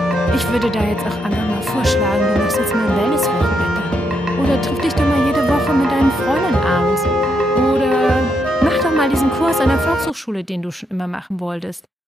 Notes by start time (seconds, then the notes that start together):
Already playing: F2 D3 F3 A#3 D5
0.11 G2 D3 A#3 D4 C5, bodhran
0.27 A#2 D3 A#3 F4 A#4, bodhran
0.46 D3 A#3 F4
0.62 A#2 D3 A#3 F4, bodhran
0.79 A#2 D3 A#3 F4, bodhran
0.97 A#2 D3 A#3 F4, bodhran
1.14 D3 A#3 F4
1.31 A#2 D3 A#3 F4, bodhran
1.41 bodhran
1.50 D3 A#3 F4
1.66 A#2 D3 A#3 F4, bodhran
1.84 F2 G#2 F3 C4 F4 C5, bodhran
2.02 F3 C4 F4
2.18 G#2 F3 C4 F4 D#5
2.36 G#2 F3 C4 F4 D5, bodhran
2.54 G#2 F3 C4 F4 C5, bodhran
2.70 F3 C4 F4 A#4, bodhran
2.87 G#2 F3 C4 F4 G#4, bodhran
2.96 bodhran
3.05 F3 C4 F4
3.22 G#2 F3 C4 F4 G#4, bodhran
3.39 G2 D3 A#3 F4 A#4, bodhran
3.59 D3 A#3 F4
3.75 G2 D3 A#3 F4
3.92 G2 D3 A#3 F4, bodhran
4.10 G2 D3 A#3 F4, bodhran
4.27 D3 A#3 F4, bodhran
4.44 G2 D3 A#3 F4, bodhran
4.53 bodhran
4.63 D3 A#3 F4
4.80 G2 D3 A#3 F4, bodhran
4.96 A#2 D3 A#3 F4 D5, bodhran
5.16 D3 A#3 F4
5.31 A#2 D3 A#3 F4 D#5
5.48 A#2 D3 A#3 F4 D5, bodhran
5.67 A#2 D3 A#3 F4 A#4, bodhran
5.83 D3 A#3 F4 G#4, bodhran
5.99 A#2 D3 A#3 F4 A#4, bodhran
6.11 bodhran
6.18 D3 A#3 F4 C5
6.35 A#2 D3 A#3 F4 A#4, bodhran
6.52 G2 F3 C4 G#4, bodhran
6.70 F3 C4 G#4
6.87 G2 F3 C4 G#4
7.04 G2 F3 C4 G#4, bodhran
7.22 G2 F3 C4 G#4, bodhran
7.39 F3 C4 G#4, bodhran
7.56 G2 F3 C4 G#4, bodhran
7.66 bodhran
7.75 F3 C4 G#4
7.92 G2 F3 C4 G#4, bodhran
8.03 D5
8.08 G#2 F3 C4 F4 C5, bodhran
8.27 F3 C4 F4
8.44 G#2 F3 C4 F4 D#5
8.62 G#2 F3 C4 F4 D5, bodhran
8.79 G#2 F3 C4 F4 C5, bodhran
8.96 F3 C4 F4 A#4, bodhran
9.13 G#2 F3 C4 F4 G#4, bodhran
9.23 bodhran
9.32 F3 C4 F4
9.48 G#2 F3 C4 F4 G#4, bodhran
9.65 G2 D#3 A#3 D#4 A#4, bodhran
9.84 D#3 A#3 D#4
10.01 G2 D#3 A#3 D#4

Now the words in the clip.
ich würde da jetzt auch einfach mal vorschlagen, du machst jetzt mal ein Wellnesswochenende. Oder triff dich doch mal jede Woche mit deinen Freunden abends. Oder Mach doch mal diesen Kurs an der Volkshochschule, den du schon immer machen wolltest.